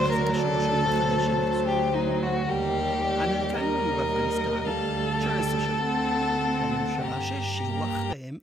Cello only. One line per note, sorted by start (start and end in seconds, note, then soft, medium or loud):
0.00 0.24 D2 medium
0.37 1.29 D2 medium
1.41 2.36 D2 medium
2.49 3.44 D#2 medium
3.56 4.52 D#2 medium
4.66 5.68 D2 medium
5.82 6.88 D2 medium
7.03 8.13 G2 medium